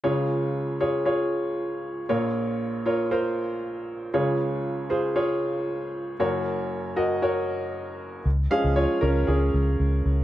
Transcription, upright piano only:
X:1
M:4/4
L:1/8
Q:1/4=117
K:Db
V:1 name="Upright piano"
[FAd]3 [FAd] [FAd]4 | [FBd]3 [FBd] [FBc]4 | [FAd]3 [FAc] [FAd]4 | [GBd]3 [GBe] [GBd]4 |
z [Af] [Fd] [DB] [DA]3 z |]
V:2 name="Upright piano" clef=bass
[D,,D,]8 | [B,,,B,,]8 | [D,,D,]8 | [G,,,G,,]8 |
z [F,A,D]6- [F,A,D] |]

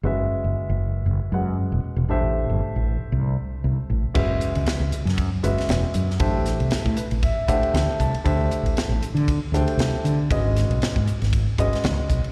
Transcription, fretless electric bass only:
X:1
M:4/4
L:1/16
Q:"Swing 16ths" 1/4=117
K:F#m
V:1 name="Fretless electric bass" clef=bass
F,,,2 z F,,, z F,,,3 F,,, z F,,2 z E,,, z E,,, | A,,,3 =G,,, z A,,,2 z =C,,2 z2 C,, z A,,, z | F,,,2 z C,, z C,, z F,,2 z F,,, z E,,, z F,,2 | A,,,3 =C,, z A,, z A,,,2 z A,,, z D,, z C,, z |
D,,2 z A,,, z A,,, z D,2 z D,, z =C,, z D,2 | G,,,3 B,,, z G,, z G,,,2 z G,,, z C,, z B,,, z |]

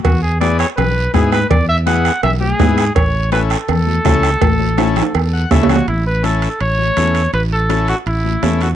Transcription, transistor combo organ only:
X:1
M:4/4
L:1/8
Q:1/4=165
K:A
V:1 name="Transistor combo organ"
z2 [B,EG] z3 [B,EG] z | z2 [B,EG] z3 [B,EG] z | z2 [CEA] z3 [CEA] z | z2 [CEA] z2 f [CEAe] c |
z2 [CEA] z3 [CEA] z | z2 [CEA] z3 [CEA] z |]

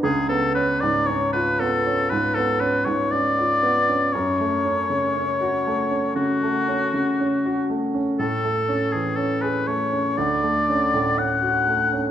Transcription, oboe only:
X:1
M:4/4
L:1/16
Q:1/4=60
K:F#m
V:1 name="Oboe"
G A B d c B A2 B A B c d4 | c8 F6 z2 | A3 G A B c2 d4 f4 |]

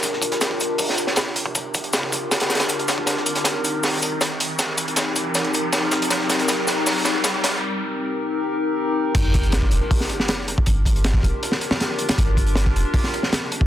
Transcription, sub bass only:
X:1
M:4/4
L:1/16
Q:1/4=158
K:Gm
V:1 name="Sub bass" clef=bass
G,,,6 F,,, z8 z | G,,,6 F,,, z8 D,, | _A,,,6 E,,, z8 z | _A,,,6 E,,, z8 z |
_A,,,6 z8 z2 | z16 | G,,,6 F,,, z8 z | G,,,6 F,,, z8 z |
G,,,6 F,,, z8 z |]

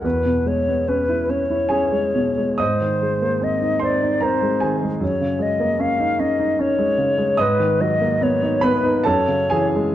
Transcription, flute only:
X:1
M:3/4
L:1/8
Q:1/4=73
K:G#dor
V:1 name="Flute"
B c B c3 | ^B2 d =d B z | c d e d c2 | B d c B c2 |]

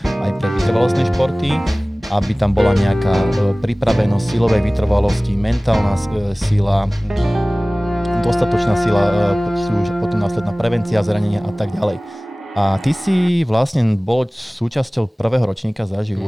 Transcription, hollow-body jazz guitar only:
X:1
M:4/4
L:1/8
Q:"Swing" 1/4=90
K:Bbmix
V:1 name="Hollow-body jazz guitar"
[G,B,E] z4 [E,B,C] z2 | z3 [F,_CD] z2 [F,=B,D]2 | [G,B,E]3 z [E,B,C] z3 | [A,DG]8- |
[A,DG]8 |]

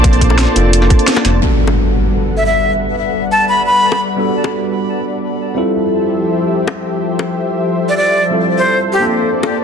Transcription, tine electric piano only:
X:1
M:4/4
L:1/8
Q:1/4=174
K:G
V:1 name="Tine electric piano"
[_B,CD=FA]3 [B,CDFA]4- [B,CDFA] | [G,B,DFA]8- | [G,B,DFA]8 | [G,B,DFA]8 |
[G,CE=FA]8- | [G,CE=FA]8 | [G,CE=FA]4 [_B,CDFA]4 |]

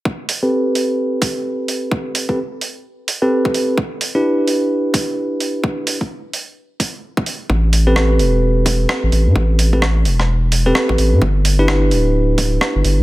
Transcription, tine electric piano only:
X:1
M:4/4
L:1/16
Q:"Swing 16ths" 1/4=129
K:Am
V:1 name="Tine electric piano"
z3 [CGAB]12- [CGAB]- | [CGAB]3 [CGAB] z6 z [CGAB]4- [CGAB] | z3 [DEGB]12- [DEGB]- | [DEGB]3 z12 z |
z3 [CGAB]12- [CGAB]- | [CGAB]3 [CGAB] z6 z [CGAB]4- [CGAB] | z3 [DEGB]12- [DEGB] |]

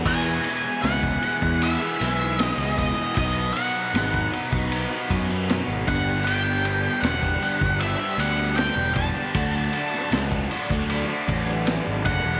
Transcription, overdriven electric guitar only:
X:1
M:4/4
L:1/16
Q:1/4=78
K:E
V:1 name="Overdriven electric guitar"
[E,,B,,E,G,B,G] [E,G,B,G] [E,G,B,G]2 [E,,B,,E,G,B,G]2 [E,G,B,G] [E,G,B,G]2 [E,G,B,G] [E,G,B,G] [E,G,B,G] [E,,B,,E,G,B,G]2 [E,G,B,G] [E,G,B,G] | [B,,F,B,DF] [B,DF] [F,B,DF]2 [B,,F,B,DF]2 [F,B,DF] [B,DF]2 [B,DF] [F,B,DF] [B,DF] [B,,F,B,DF]2 [=G,,=D,=G,B,=D=G] [G,B,DG] | [=G,,=D,=G,B,=D=G] [G,B,DG] [G,B,DG]2 [G,,D,G,B,DG]2 [G,B,DG] [G,B,DG]2 [G,B,DG] [G,B,DG] [G,B,DG] [G,,D,G,B,DG]2 [G,B,DG] [G,B,DG] | [=D,F,A,=DF] [A,DF] [F,A,DF]2 [D,F,A,DF]2 [F,A,DF] [A,DF]2 [A,DF] [F,A,DF] [A,DF] [D,F,A,DF]2 [F,A,DF] [A,DF] |]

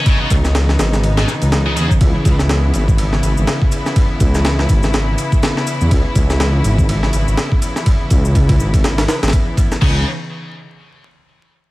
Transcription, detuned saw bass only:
X:1
M:4/4
L:1/16
Q:"Swing 16ths" 1/4=123
K:C#m
V:1 name="Detuned saw bass" clef=bass
z2 C,,4 G,,,4 z C,,3 E,, z | C,, z C,,4 G,,,4 G,,, G,,, z4 | z2 C,,4 G,,,4 z4 z E,, | C,, z C,,4 G,,,4 G,,, G,,, z4 |
z2 C,,4 G,,,4 z G,,, z4 | C,,2 z12 z2 |]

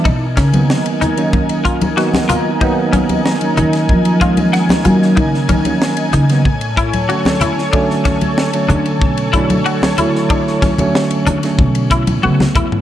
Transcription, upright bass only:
X:1
M:4/4
L:1/8
Q:1/4=94
K:Dblyd
V:1 name="Upright bass" clef=bass
_C, D, z6 | z3 E, F,3 _G, | D, E, z D, =A,,2 z2 | z3 =D, =B,,2 z2 |
z3 =D, =B,,2 ^C, z |]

